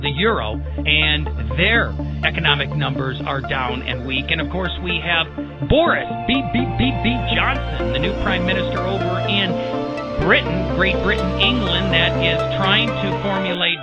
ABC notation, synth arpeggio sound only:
X:1
M:4/4
L:1/8
Q:1/4=124
K:Dm
V:1 name="Synth arpeggio sound"
A c D D f A c D | D f A c D D f A | c D D f A c D D | B, B, d F A B, B, d |
F A B, B, d F A B, | C e G B C C e G | B C C e G c B B |]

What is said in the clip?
the euro, and their economic numbers are down and weak. And of course, we have Boris B. B. B. B. Johnson, the new prime minister over in Britain, Great Britain, England, that is trying to formulate